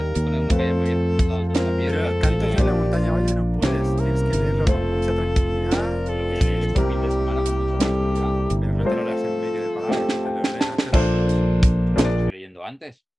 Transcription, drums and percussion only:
0.15 closed hi-hat
0.50 kick, closed hi-hat
0.86 closed hi-hat
1.19 kick, closed hi-hat
1.55 snare, closed hi-hat
1.89 closed hi-hat
2.23 kick, closed hi-hat
2.58 kick, closed hi-hat
2.93 closed hi-hat
3.28 closed hi-hat
3.62 snare, closed hi-hat
3.98 closed hi-hat
4.33 closed hi-hat
4.67 kick, closed hi-hat
5.02 closed hi-hat
5.36 kick, closed hi-hat
5.71 snare, closed hi-hat
6.06 closed hi-hat
6.41 kick, closed hi-hat
6.76 kick, closed hi-hat
7.11 closed hi-hat
7.46 closed hi-hat
7.80 snare, closed hi-hat
8.15 closed hi-hat
8.50 closed hi-hat
9.92 snare
10.09 snare
10.44 snare
10.61 snare
10.78 snare
10.94 kick, crash
11.29 closed hi-hat
11.63 kick, closed hi-hat
11.98 snare, closed hi-hat

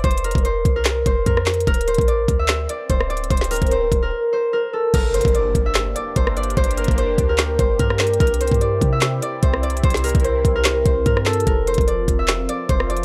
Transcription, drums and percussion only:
0.04 kick, closed hi-hat
0.11 closed hi-hat
0.18 closed hi-hat
0.24 closed hi-hat
0.31 kick, closed hi-hat
0.38 closed hi-hat
0.45 closed hi-hat
0.65 kick, closed hi-hat
0.85 cross-stick, snare, clap, closed hi-hat
1.06 kick, closed hi-hat
1.26 kick, closed hi-hat
1.37 cross-stick
1.46 snare, clap, closed hi-hat
1.54 closed hi-hat
1.60 closed hi-hat
1.67 kick, closed hi-hat
1.74 closed hi-hat
1.81 closed hi-hat
1.88 closed hi-hat
1.94 closed hi-hat
1.98 kick, closed hi-hat
2.08 closed hi-hat
2.28 kick, closed hi-hat
2.48 cross-stick, snare, clap, closed hi-hat
2.69 closed hi-hat
2.90 kick, closed hi-hat
3.01 cross-stick
3.10 closed hi-hat
3.17 closed hi-hat
3.24 closed hi-hat
3.31 kick, closed hi-hat
3.37 snare, closed hi-hat
3.44 closed hi-hat
3.51 closed hi-hat, open hi-hat
3.56 closed hi-hat
3.62 kick, closed hi-hat
3.67 closed hi-hat
3.71 closed hi-hat
3.92 kick, closed hi-hat
4.94 kick, closed hi-hat, crash
5.14 closed hi-hat
5.21 kick, closed hi-hat
5.28 closed hi-hat
5.35 closed hi-hat
5.55 kick, closed hi-hat
5.75 cross-stick, snare, clap, closed hi-hat
5.96 closed hi-hat
6.16 kick, closed hi-hat
6.27 cross-stick
6.37 closed hi-hat
6.43 closed hi-hat
6.50 closed hi-hat
6.57 kick, closed hi-hat
6.64 closed hi-hat
6.71 closed hi-hat
6.78 closed hi-hat
6.84 kick, closed hi-hat
6.91 closed hi-hat
6.98 closed hi-hat
7.18 kick, closed hi-hat
7.38 cross-stick, snare, clap, closed hi-hat
7.59 kick, closed hi-hat
7.79 kick, closed hi-hat
7.90 cross-stick
7.99 snare, clap, closed hi-hat
8.07 closed hi-hat
8.14 closed hi-hat
8.20 kick, closed hi-hat
8.27 closed hi-hat
8.34 closed hi-hat
8.41 closed hi-hat
8.47 closed hi-hat
8.52 kick, closed hi-hat
8.61 closed hi-hat
8.81 kick, closed hi-hat
9.01 cross-stick, snare, clap, closed hi-hat
9.22 closed hi-hat
9.43 kick, closed hi-hat
9.54 cross-stick
9.63 closed hi-hat
9.70 closed hi-hat
9.77 closed hi-hat
9.84 kick, closed hi-hat
9.90 snare, closed hi-hat
9.97 closed hi-hat
10.04 closed hi-hat, open hi-hat
10.09 closed hi-hat
10.15 kick, closed hi-hat
10.20 closed hi-hat
10.25 closed hi-hat
10.45 kick, closed hi-hat
10.64 snare, clap, closed hi-hat
10.86 kick, closed hi-hat
11.06 kick, closed hi-hat
11.17 cross-stick
11.26 snare, clap, closed hi-hat
11.33 closed hi-hat
11.40 closed hi-hat
11.47 kick, closed hi-hat
11.67 closed hi-hat
11.74 kick, closed hi-hat
11.81 closed hi-hat
11.88 closed hi-hat
12.08 kick, closed hi-hat
12.28 cross-stick, snare, clap, closed hi-hat
12.49 closed hi-hat
12.69 kick, closed hi-hat
12.80 cross-stick
12.90 closed hi-hat
12.97 closed hi-hat

